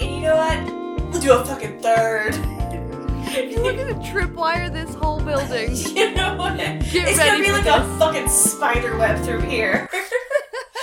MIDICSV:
0, 0, Header, 1, 9, 480
1, 0, Start_track
1, 0, Tempo, 647459
1, 9, Time_signature, 4, 2, 24, 8
1, 7312, End_track
2, 0, Start_track
2, 0, Title_t, "Glockenspiel"
2, 0, Program_c, 0, 9
2, 6012, Note_on_c, 0, 81, 62
2, 6165, Note_on_c, 0, 84, 51
2, 6326, Note_on_c, 0, 86, 46
2, 6742, Note_off_c, 0, 81, 0
2, 6878, Note_off_c, 0, 84, 0
2, 7018, Note_off_c, 0, 86, 0
2, 7312, End_track
3, 0, Start_track
3, 0, Title_t, "Tenor saxophone"
3, 0, Program_c, 1, 66
3, 29, Note_on_c, 1, 65, 79
3, 1699, Note_off_c, 1, 65, 0
3, 5781, Note_on_c, 1, 67, 89
3, 6249, Note_on_c, 1, 69, 93
3, 6261, Note_off_c, 1, 67, 0
3, 6483, Note_on_c, 1, 67, 87
3, 6494, Note_off_c, 1, 69, 0
3, 6727, Note_on_c, 1, 65, 92
3, 6738, Note_off_c, 1, 67, 0
3, 7205, Note_off_c, 1, 65, 0
3, 7209, Note_on_c, 1, 66, 80
3, 7312, Note_off_c, 1, 66, 0
3, 7312, End_track
4, 0, Start_track
4, 0, Title_t, "Tine electric piano"
4, 0, Program_c, 2, 4
4, 0, Control_c, 2, 64, 127
4, 4, Note_on_c, 2, 58, 60
4, 5, Note_on_c, 2, 60, 55
4, 13, Note_on_c, 2, 63, 60
4, 16, Note_on_c, 2, 65, 54
4, 19, Control_c, 2, 64, 0
4, 20, Note_on_c, 2, 67, 69
4, 169, Control_c, 2, 64, 127
4, 216, Note_off_c, 2, 58, 0
4, 217, Note_off_c, 2, 60, 0
4, 221, Note_off_c, 2, 63, 0
4, 223, Note_off_c, 2, 65, 0
4, 224, Note_off_c, 2, 67, 0
4, 240, Note_on_c, 2, 58, 58
4, 242, Note_on_c, 2, 60, 53
4, 249, Note_on_c, 2, 63, 55
4, 253, Note_on_c, 2, 65, 50
4, 259, Note_on_c, 2, 69, 66
4, 705, Note_off_c, 2, 58, 0
4, 711, Note_off_c, 2, 63, 0
4, 714, Note_on_c, 2, 58, 84
4, 715, Note_on_c, 2, 62, 74
4, 718, Note_off_c, 2, 65, 0
4, 720, Note_on_c, 2, 63, 72
4, 725, Note_off_c, 2, 60, 0
4, 727, Note_on_c, 2, 65, 70
4, 728, Note_on_c, 2, 66, 75
4, 734, Note_off_c, 2, 69, 0
4, 738, Control_c, 2, 64, 0
4, 777, Note_off_c, 2, 66, 0
4, 777, Note_on_c, 2, 67, 88
4, 882, Control_c, 2, 64, 127
4, 1561, Note_off_c, 2, 58, 0
4, 1562, Note_off_c, 2, 62, 0
4, 1565, Note_off_c, 2, 63, 0
4, 1568, Note_off_c, 2, 65, 0
4, 1593, Note_off_c, 2, 67, 0
4, 1674, Note_on_c, 2, 58, 77
4, 1679, Note_on_c, 2, 62, 71
4, 1681, Note_on_c, 2, 63, 70
4, 1689, Note_on_c, 2, 65, 68
4, 1692, Note_on_c, 2, 67, 85
4, 1891, Note_off_c, 2, 58, 0
4, 1894, Note_off_c, 2, 62, 0
4, 1895, Note_off_c, 2, 63, 0
4, 1899, Note_off_c, 2, 65, 0
4, 1900, Note_off_c, 2, 67, 0
4, 1911, Note_on_c, 2, 58, 75
4, 1916, Note_on_c, 2, 60, 68
4, 1920, Note_on_c, 2, 62, 72
4, 1926, Note_on_c, 2, 65, 73
4, 1931, Note_on_c, 2, 69, 85
4, 1939, Control_c, 2, 64, 0
4, 2046, Control_c, 2, 64, 127
4, 2130, Note_off_c, 2, 58, 0
4, 2133, Note_off_c, 2, 60, 0
4, 2135, Note_off_c, 2, 62, 0
4, 2138, Note_off_c, 2, 65, 0
4, 2140, Note_off_c, 2, 69, 0
4, 2149, Note_on_c, 2, 58, 70
4, 2155, Note_on_c, 2, 60, 63
4, 2160, Note_on_c, 2, 61, 53
4, 2165, Note_on_c, 2, 65, 64
4, 2168, Note_on_c, 2, 69, 77
4, 2209, Note_on_c, 2, 62, 64
4, 2213, Note_off_c, 2, 61, 0
4, 2630, Note_off_c, 2, 58, 0
4, 2633, Note_off_c, 2, 62, 0
4, 2635, Note_on_c, 2, 55, 80
4, 2638, Note_off_c, 2, 65, 0
4, 2639, Note_on_c, 2, 58, 79
4, 2642, Note_off_c, 2, 60, 0
4, 2642, Note_off_c, 2, 69, 0
4, 2642, Note_on_c, 2, 62, 75
4, 2647, Note_on_c, 2, 65, 78
4, 2650, Note_on_c, 2, 69, 96
4, 2659, Control_c, 2, 64, 0
4, 2770, Control_c, 2, 64, 127
4, 3364, Note_off_c, 2, 69, 0
4, 3366, Note_off_c, 2, 62, 0
4, 3368, Note_off_c, 2, 65, 0
4, 3370, Note_on_c, 2, 74, 56
4, 3373, Note_on_c, 2, 69, 45
4, 3479, Note_on_c, 2, 72, 60
4, 3482, Note_off_c, 2, 55, 0
4, 3483, Note_off_c, 2, 74, 0
4, 3484, Note_off_c, 2, 58, 0
4, 3485, Note_off_c, 2, 69, 0
4, 3488, Note_on_c, 2, 67, 51
4, 3598, Note_off_c, 2, 72, 0
4, 3599, Note_on_c, 2, 69, 61
4, 3602, Note_off_c, 2, 67, 0
4, 3605, Note_on_c, 2, 62, 54
4, 3709, Note_off_c, 2, 62, 0
4, 3713, Note_on_c, 2, 67, 58
4, 3718, Note_off_c, 2, 69, 0
4, 3718, Note_on_c, 2, 62, 51
4, 3828, Note_on_c, 2, 55, 75
4, 3835, Note_on_c, 2, 60, 71
4, 3836, Note_on_c, 2, 63, 69
4, 3845, Note_on_c, 2, 65, 70
4, 3847, Note_on_c, 2, 70, 89
4, 3859, Control_c, 2, 64, 0
4, 3948, Note_off_c, 2, 67, 0
4, 3951, Note_off_c, 2, 62, 0
4, 3968, Control_c, 2, 64, 127
4, 4049, Note_off_c, 2, 55, 0
4, 4052, Note_off_c, 2, 60, 0
4, 4053, Note_off_c, 2, 63, 0
4, 4057, Note_off_c, 2, 65, 0
4, 4058, Note_off_c, 2, 70, 0
4, 4071, Note_on_c, 2, 55, 65
4, 4077, Note_on_c, 2, 60, 63
4, 4081, Note_on_c, 2, 63, 64
4, 4084, Note_on_c, 2, 65, 66
4, 4092, Note_on_c, 2, 70, 75
4, 4543, Note_off_c, 2, 55, 0
4, 4552, Note_off_c, 2, 63, 0
4, 4552, Note_on_c, 2, 55, 82
4, 4557, Note_on_c, 2, 62, 73
4, 4559, Note_off_c, 2, 65, 0
4, 4561, Note_on_c, 2, 63, 78
4, 4562, Note_off_c, 2, 70, 0
4, 4563, Note_off_c, 2, 60, 0
4, 4568, Note_on_c, 2, 65, 79
4, 4570, Note_on_c, 2, 70, 96
4, 4578, Control_c, 2, 64, 0
4, 4702, Control_c, 2, 64, 127
4, 5191, Note_off_c, 2, 55, 0
4, 5193, Note_off_c, 2, 62, 0
4, 5195, Note_off_c, 2, 63, 0
4, 5199, Note_off_c, 2, 65, 0
4, 5200, Note_off_c, 2, 70, 0
4, 5265, Note_on_c, 2, 55, 80
4, 5272, Note_on_c, 2, 60, 71
4, 5279, Note_on_c, 2, 62, 72
4, 5281, Note_on_c, 2, 63, 72
4, 5285, Note_on_c, 2, 69, 85
4, 5299, Control_c, 2, 64, 0
4, 5406, Control_c, 2, 64, 127
4, 5487, Note_off_c, 2, 55, 0
4, 5490, Note_off_c, 2, 60, 0
4, 5494, Note_off_c, 2, 62, 0
4, 5495, Note_off_c, 2, 63, 0
4, 5497, Note_off_c, 2, 69, 0
4, 5511, Note_on_c, 2, 55, 76
4, 5514, Note_on_c, 2, 60, 64
4, 5521, Note_on_c, 2, 62, 70
4, 5524, Note_on_c, 2, 63, 68
4, 5528, Note_on_c, 2, 69, 81
4, 5730, Note_off_c, 2, 55, 0
4, 5732, Note_off_c, 2, 60, 0
4, 5735, Note_off_c, 2, 62, 0
4, 5736, Note_off_c, 2, 63, 0
4, 5739, Note_off_c, 2, 69, 0
4, 5753, Note_on_c, 2, 55, 61
4, 5756, Note_on_c, 2, 60, 59
4, 5760, Note_on_c, 2, 62, 56
4, 5763, Note_on_c, 2, 63, 58
4, 5771, Note_on_c, 2, 69, 71
4, 5780, Control_c, 2, 64, 0
4, 5915, Control_c, 2, 64, 127
4, 6601, Note_off_c, 2, 55, 0
4, 6603, Note_off_c, 2, 60, 0
4, 6605, Note_off_c, 2, 62, 0
4, 6606, Note_off_c, 2, 63, 0
4, 6610, Note_off_c, 2, 69, 0
4, 6717, Note_on_c, 2, 54, 66
4, 6721, Note_on_c, 2, 60, 61
4, 6728, Note_on_c, 2, 63, 63
4, 6733, Note_on_c, 2, 65, 62
4, 6736, Note_on_c, 2, 70, 75
4, 6737, Control_c, 2, 64, 0
4, 6852, Control_c, 2, 64, 127
4, 6933, Note_off_c, 2, 54, 0
4, 6935, Note_off_c, 2, 60, 0
4, 6939, Note_off_c, 2, 63, 0
4, 6941, Note_off_c, 2, 65, 0
4, 6943, Note_off_c, 2, 70, 0
4, 6963, Note_on_c, 2, 54, 68
4, 6970, Note_on_c, 2, 60, 62
4, 6974, Note_on_c, 2, 63, 62
4, 6980, Note_on_c, 2, 77, 63
4, 6981, Note_on_c, 2, 69, 61
4, 7023, Note_off_c, 2, 69, 0
4, 7034, Note_on_c, 2, 70, 74
4, 7312, Note_off_c, 2, 54, 0
4, 7312, Note_off_c, 2, 60, 0
4, 7312, Note_off_c, 2, 63, 0
4, 7312, Note_off_c, 2, 70, 0
4, 7312, Note_off_c, 2, 77, 0
4, 7312, End_track
5, 0, Start_track
5, 0, Title_t, "Clean electric guitar"
5, 0, Program_c, 3, 27
5, 5763, Note_on_c, 3, 51, 70
5, 5768, Note_on_c, 3, 57, 74
5, 5773, Note_on_c, 3, 62, 68
5, 5777, Note_on_c, 3, 67, 70
5, 5881, Note_off_c, 3, 67, 0
5, 5886, Note_off_c, 3, 62, 0
5, 5890, Note_off_c, 3, 57, 0
5, 5892, Note_off_c, 3, 51, 0
5, 6126, Note_on_c, 3, 69, 49
5, 6130, Note_on_c, 3, 62, 44
5, 6134, Note_on_c, 3, 57, 41
5, 6137, Note_on_c, 3, 51, 35
5, 6226, Note_off_c, 3, 69, 0
5, 6228, Note_off_c, 3, 62, 0
5, 6230, Note_off_c, 3, 57, 0
5, 6231, Note_off_c, 3, 51, 0
5, 6483, Note_on_c, 3, 51, 69
5, 6490, Note_on_c, 3, 57, 67
5, 6494, Note_on_c, 3, 62, 72
5, 6497, Note_on_c, 3, 67, 77
5, 6594, Note_off_c, 3, 67, 0
5, 6598, Note_off_c, 3, 62, 0
5, 6605, Note_off_c, 3, 57, 0
5, 6612, Note_off_c, 3, 51, 0
5, 6964, Note_on_c, 3, 51, 69
5, 6969, Note_on_c, 3, 58, 72
5, 6973, Note_on_c, 3, 60, 77
5, 6978, Note_on_c, 3, 66, 77
5, 7076, Note_off_c, 3, 66, 0
5, 7078, Note_off_c, 3, 60, 0
5, 7083, Note_off_c, 3, 58, 0
5, 7092, Note_off_c, 3, 51, 0
5, 7312, End_track
6, 0, Start_track
6, 0, Title_t, "Fingered electric bass"
6, 0, Program_c, 4, 33
6, 12, Note_on_c, 4, 29, 80
6, 206, Note_off_c, 4, 29, 0
6, 371, Note_on_c, 4, 41, 80
6, 468, Note_off_c, 4, 41, 0
6, 734, Note_on_c, 4, 39, 87
6, 1122, Note_off_c, 4, 39, 0
6, 1693, Note_on_c, 4, 43, 71
6, 1886, Note_off_c, 4, 43, 0
6, 1929, Note_on_c, 4, 34, 81
6, 2124, Note_off_c, 4, 34, 0
6, 2291, Note_on_c, 4, 33, 81
6, 2388, Note_off_c, 4, 33, 0
6, 2650, Note_on_c, 4, 31, 81
6, 3220, Note_off_c, 4, 31, 0
6, 3375, Note_on_c, 4, 34, 84
6, 3568, Note_off_c, 4, 34, 0
6, 3733, Note_on_c, 4, 31, 87
6, 3829, Note_off_c, 4, 31, 0
6, 3850, Note_on_c, 4, 29, 86
6, 4044, Note_off_c, 4, 29, 0
6, 4214, Note_on_c, 4, 41, 81
6, 4309, Note_off_c, 4, 41, 0
6, 4572, Note_on_c, 4, 39, 76
6, 4864, Note_off_c, 4, 39, 0
6, 4940, Note_on_c, 4, 51, 80
6, 5033, Note_off_c, 4, 51, 0
6, 5051, Note_on_c, 4, 39, 67
6, 5147, Note_off_c, 4, 39, 0
6, 5172, Note_on_c, 4, 39, 74
6, 5269, Note_off_c, 4, 39, 0
6, 5299, Note_on_c, 4, 41, 78
6, 5392, Note_off_c, 4, 41, 0
6, 5539, Note_on_c, 4, 41, 74
6, 5653, Note_off_c, 4, 41, 0
6, 5653, Note_on_c, 4, 39, 71
6, 5749, Note_off_c, 4, 39, 0
6, 5771, Note_on_c, 4, 41, 90
6, 5965, Note_off_c, 4, 41, 0
6, 6613, Note_on_c, 4, 38, 82
6, 6709, Note_off_c, 4, 38, 0
6, 6737, Note_on_c, 4, 39, 93
6, 7124, Note_off_c, 4, 39, 0
6, 7312, End_track
7, 0, Start_track
7, 0, Title_t, "Muted clean electric guitar strokes"
7, 5890, Note_on_c, 9, 29, 41
7, 5964, Note_off_c, 9, 29, 0
7, 6010, Note_on_c, 9, 29, 41
7, 6085, Note_off_c, 9, 29, 0
7, 6370, Note_on_c, 9, 29, 34
7, 6444, Note_off_c, 9, 29, 0
7, 6603, Note_on_c, 9, 29, 31
7, 6677, Note_off_c, 9, 29, 0
7, 6842, Note_on_c, 9, 29, 45
7, 6916, Note_off_c, 9, 29, 0
7, 7085, Note_on_c, 9, 29, 37
7, 7159, Note_off_c, 9, 29, 0
7, 7205, Note_on_c, 9, 29, 30
7, 7279, Note_off_c, 9, 29, 0
7, 7312, End_track
8, 0, Start_track
8, 0, Title_t, "Muted fingered electric bass strokes"
8, 6490, Note_on_c, 9, 29, 42
8, 6565, Note_off_c, 9, 29, 0
8, 7312, End_track
9, 0, Start_track
9, 0, Title_t, "Drums"
9, 8, Note_on_c, 9, 42, 80
9, 9, Note_on_c, 9, 36, 86
9, 15, Note_on_c, 9, 62, 31
9, 82, Note_off_c, 9, 42, 0
9, 83, Note_off_c, 9, 36, 0
9, 89, Note_off_c, 9, 62, 0
9, 134, Note_on_c, 9, 62, 30
9, 208, Note_off_c, 9, 62, 0
9, 249, Note_on_c, 9, 42, 68
9, 251, Note_on_c, 9, 63, 42
9, 323, Note_off_c, 9, 42, 0
9, 325, Note_off_c, 9, 63, 0
9, 369, Note_on_c, 9, 36, 70
9, 373, Note_on_c, 9, 42, 34
9, 444, Note_off_c, 9, 36, 0
9, 448, Note_off_c, 9, 42, 0
9, 484, Note_on_c, 9, 42, 78
9, 489, Note_on_c, 9, 62, 29
9, 503, Note_on_c, 9, 37, 97
9, 558, Note_off_c, 9, 42, 0
9, 563, Note_off_c, 9, 62, 0
9, 577, Note_off_c, 9, 37, 0
9, 611, Note_on_c, 9, 42, 30
9, 685, Note_off_c, 9, 42, 0
9, 729, Note_on_c, 9, 36, 100
9, 730, Note_on_c, 9, 63, 59
9, 732, Note_on_c, 9, 42, 66
9, 803, Note_off_c, 9, 36, 0
9, 804, Note_off_c, 9, 63, 0
9, 806, Note_off_c, 9, 42, 0
9, 847, Note_on_c, 9, 42, 39
9, 921, Note_off_c, 9, 42, 0
9, 972, Note_on_c, 9, 63, 70
9, 972, Note_on_c, 9, 64, 70
9, 977, Note_on_c, 9, 42, 70
9, 1046, Note_off_c, 9, 63, 0
9, 1046, Note_off_c, 9, 64, 0
9, 1051, Note_off_c, 9, 42, 0
9, 1095, Note_on_c, 9, 42, 29
9, 1169, Note_off_c, 9, 42, 0
9, 1210, Note_on_c, 9, 42, 73
9, 1210, Note_on_c, 9, 63, 60
9, 1284, Note_off_c, 9, 42, 0
9, 1284, Note_off_c, 9, 63, 0
9, 1328, Note_on_c, 9, 42, 45
9, 1402, Note_off_c, 9, 42, 0
9, 1452, Note_on_c, 9, 42, 79
9, 1454, Note_on_c, 9, 62, 28
9, 1454, Note_on_c, 9, 63, 61
9, 1462, Note_on_c, 9, 37, 96
9, 1526, Note_off_c, 9, 42, 0
9, 1528, Note_off_c, 9, 62, 0
9, 1528, Note_off_c, 9, 63, 0
9, 1536, Note_off_c, 9, 37, 0
9, 1686, Note_on_c, 9, 46, 52
9, 1698, Note_on_c, 9, 64, 62
9, 1760, Note_off_c, 9, 46, 0
9, 1772, Note_off_c, 9, 64, 0
9, 1808, Note_on_c, 9, 36, 86
9, 1809, Note_on_c, 9, 42, 50
9, 1882, Note_off_c, 9, 36, 0
9, 1883, Note_off_c, 9, 42, 0
9, 1927, Note_on_c, 9, 36, 90
9, 1930, Note_on_c, 9, 42, 76
9, 2001, Note_off_c, 9, 36, 0
9, 2004, Note_off_c, 9, 42, 0
9, 2056, Note_on_c, 9, 62, 30
9, 2130, Note_off_c, 9, 62, 0
9, 2168, Note_on_c, 9, 42, 73
9, 2170, Note_on_c, 9, 63, 42
9, 2242, Note_off_c, 9, 42, 0
9, 2244, Note_off_c, 9, 63, 0
9, 2287, Note_on_c, 9, 36, 80
9, 2293, Note_on_c, 9, 42, 37
9, 2361, Note_off_c, 9, 36, 0
9, 2367, Note_off_c, 9, 42, 0
9, 2404, Note_on_c, 9, 42, 73
9, 2424, Note_on_c, 9, 37, 98
9, 2479, Note_off_c, 9, 42, 0
9, 2498, Note_off_c, 9, 37, 0
9, 2647, Note_on_c, 9, 36, 99
9, 2650, Note_on_c, 9, 63, 63
9, 2653, Note_on_c, 9, 42, 67
9, 2722, Note_off_c, 9, 36, 0
9, 2724, Note_off_c, 9, 63, 0
9, 2727, Note_off_c, 9, 42, 0
9, 2767, Note_on_c, 9, 42, 39
9, 2782, Note_on_c, 9, 37, 33
9, 2842, Note_off_c, 9, 42, 0
9, 2856, Note_off_c, 9, 37, 0
9, 2896, Note_on_c, 9, 42, 68
9, 2897, Note_on_c, 9, 62, 36
9, 2897, Note_on_c, 9, 63, 70
9, 2897, Note_on_c, 9, 64, 69
9, 2970, Note_off_c, 9, 42, 0
9, 2972, Note_off_c, 9, 62, 0
9, 2972, Note_off_c, 9, 63, 0
9, 2972, Note_off_c, 9, 64, 0
9, 3011, Note_on_c, 9, 62, 28
9, 3085, Note_off_c, 9, 62, 0
9, 3129, Note_on_c, 9, 36, 84
9, 3130, Note_on_c, 9, 42, 71
9, 3132, Note_on_c, 9, 63, 56
9, 3203, Note_off_c, 9, 36, 0
9, 3204, Note_off_c, 9, 42, 0
9, 3206, Note_off_c, 9, 63, 0
9, 3248, Note_on_c, 9, 42, 44
9, 3322, Note_off_c, 9, 42, 0
9, 3369, Note_on_c, 9, 42, 78
9, 3375, Note_on_c, 9, 63, 58
9, 3379, Note_on_c, 9, 37, 96
9, 3443, Note_off_c, 9, 42, 0
9, 3449, Note_off_c, 9, 63, 0
9, 3453, Note_off_c, 9, 37, 0
9, 3485, Note_on_c, 9, 42, 31
9, 3502, Note_on_c, 9, 62, 28
9, 3559, Note_off_c, 9, 42, 0
9, 3576, Note_off_c, 9, 62, 0
9, 3607, Note_on_c, 9, 46, 50
9, 3621, Note_on_c, 9, 64, 64
9, 3681, Note_off_c, 9, 46, 0
9, 3695, Note_off_c, 9, 64, 0
9, 3729, Note_on_c, 9, 36, 86
9, 3733, Note_on_c, 9, 42, 47
9, 3803, Note_off_c, 9, 36, 0
9, 3807, Note_off_c, 9, 42, 0
9, 3849, Note_on_c, 9, 36, 90
9, 3851, Note_on_c, 9, 42, 72
9, 3857, Note_on_c, 9, 62, 28
9, 3923, Note_off_c, 9, 36, 0
9, 3925, Note_off_c, 9, 42, 0
9, 3931, Note_off_c, 9, 62, 0
9, 3973, Note_on_c, 9, 42, 27
9, 3975, Note_on_c, 9, 62, 30
9, 4047, Note_off_c, 9, 42, 0
9, 4050, Note_off_c, 9, 62, 0
9, 4088, Note_on_c, 9, 42, 71
9, 4089, Note_on_c, 9, 63, 43
9, 4162, Note_off_c, 9, 42, 0
9, 4163, Note_off_c, 9, 63, 0
9, 4209, Note_on_c, 9, 36, 78
9, 4212, Note_on_c, 9, 42, 37
9, 4283, Note_off_c, 9, 36, 0
9, 4286, Note_off_c, 9, 42, 0
9, 4320, Note_on_c, 9, 42, 76
9, 4340, Note_on_c, 9, 37, 94
9, 4395, Note_off_c, 9, 42, 0
9, 4414, Note_off_c, 9, 37, 0
9, 4569, Note_on_c, 9, 36, 95
9, 4569, Note_on_c, 9, 42, 65
9, 4572, Note_on_c, 9, 63, 57
9, 4572, Note_on_c, 9, 64, 58
9, 4643, Note_off_c, 9, 36, 0
9, 4643, Note_off_c, 9, 42, 0
9, 4647, Note_off_c, 9, 63, 0
9, 4647, Note_off_c, 9, 64, 0
9, 4683, Note_on_c, 9, 42, 40
9, 4757, Note_off_c, 9, 42, 0
9, 4811, Note_on_c, 9, 42, 68
9, 4811, Note_on_c, 9, 63, 74
9, 4811, Note_on_c, 9, 64, 71
9, 4885, Note_off_c, 9, 42, 0
9, 4886, Note_off_c, 9, 63, 0
9, 4886, Note_off_c, 9, 64, 0
9, 4935, Note_on_c, 9, 42, 28
9, 5009, Note_off_c, 9, 42, 0
9, 5046, Note_on_c, 9, 42, 66
9, 5049, Note_on_c, 9, 36, 82
9, 5051, Note_on_c, 9, 63, 56
9, 5120, Note_off_c, 9, 42, 0
9, 5123, Note_off_c, 9, 36, 0
9, 5125, Note_off_c, 9, 63, 0
9, 5165, Note_on_c, 9, 42, 43
9, 5240, Note_off_c, 9, 42, 0
9, 5289, Note_on_c, 9, 62, 27
9, 5289, Note_on_c, 9, 63, 64
9, 5290, Note_on_c, 9, 42, 83
9, 5300, Note_on_c, 9, 37, 97
9, 5363, Note_off_c, 9, 62, 0
9, 5363, Note_off_c, 9, 63, 0
9, 5364, Note_off_c, 9, 42, 0
9, 5374, Note_off_c, 9, 37, 0
9, 5407, Note_on_c, 9, 42, 30
9, 5482, Note_off_c, 9, 42, 0
9, 5525, Note_on_c, 9, 46, 52
9, 5536, Note_on_c, 9, 37, 31
9, 5536, Note_on_c, 9, 64, 61
9, 5599, Note_off_c, 9, 46, 0
9, 5610, Note_off_c, 9, 37, 0
9, 5610, Note_off_c, 9, 64, 0
9, 5650, Note_on_c, 9, 36, 87
9, 5651, Note_on_c, 9, 42, 50
9, 5724, Note_off_c, 9, 36, 0
9, 5726, Note_off_c, 9, 42, 0
9, 5769, Note_on_c, 9, 36, 94
9, 5771, Note_on_c, 9, 49, 82
9, 5844, Note_off_c, 9, 36, 0
9, 5845, Note_off_c, 9, 49, 0
9, 5883, Note_on_c, 9, 62, 31
9, 5957, Note_off_c, 9, 62, 0
9, 6005, Note_on_c, 9, 63, 43
9, 6013, Note_on_c, 9, 42, 77
9, 6079, Note_off_c, 9, 63, 0
9, 6088, Note_off_c, 9, 42, 0
9, 6130, Note_on_c, 9, 36, 83
9, 6139, Note_on_c, 9, 42, 37
9, 6205, Note_off_c, 9, 36, 0
9, 6213, Note_off_c, 9, 42, 0
9, 6244, Note_on_c, 9, 62, 29
9, 6248, Note_on_c, 9, 42, 78
9, 6267, Note_on_c, 9, 38, 97
9, 6318, Note_off_c, 9, 62, 0
9, 6322, Note_off_c, 9, 42, 0
9, 6341, Note_off_c, 9, 38, 0
9, 6375, Note_on_c, 9, 42, 31
9, 6449, Note_off_c, 9, 42, 0
9, 6486, Note_on_c, 9, 63, 64
9, 6487, Note_on_c, 9, 36, 83
9, 6494, Note_on_c, 9, 42, 65
9, 6560, Note_off_c, 9, 63, 0
9, 6561, Note_off_c, 9, 36, 0
9, 6568, Note_off_c, 9, 42, 0
9, 6606, Note_on_c, 9, 42, 41
9, 6620, Note_on_c, 9, 38, 35
9, 6680, Note_off_c, 9, 42, 0
9, 6695, Note_off_c, 9, 38, 0
9, 6729, Note_on_c, 9, 63, 79
9, 6729, Note_on_c, 9, 64, 78
9, 6735, Note_on_c, 9, 42, 73
9, 6803, Note_off_c, 9, 63, 0
9, 6803, Note_off_c, 9, 64, 0
9, 6809, Note_off_c, 9, 42, 0
9, 6968, Note_on_c, 9, 63, 59
9, 6970, Note_on_c, 9, 36, 84
9, 6970, Note_on_c, 9, 42, 72
9, 7042, Note_off_c, 9, 63, 0
9, 7044, Note_off_c, 9, 36, 0
9, 7044, Note_off_c, 9, 42, 0
9, 7090, Note_on_c, 9, 42, 46
9, 7164, Note_off_c, 9, 42, 0
9, 7213, Note_on_c, 9, 42, 83
9, 7214, Note_on_c, 9, 63, 62
9, 7223, Note_on_c, 9, 38, 108
9, 7287, Note_off_c, 9, 42, 0
9, 7288, Note_off_c, 9, 63, 0
9, 7297, Note_off_c, 9, 38, 0
9, 7312, End_track
0, 0, End_of_file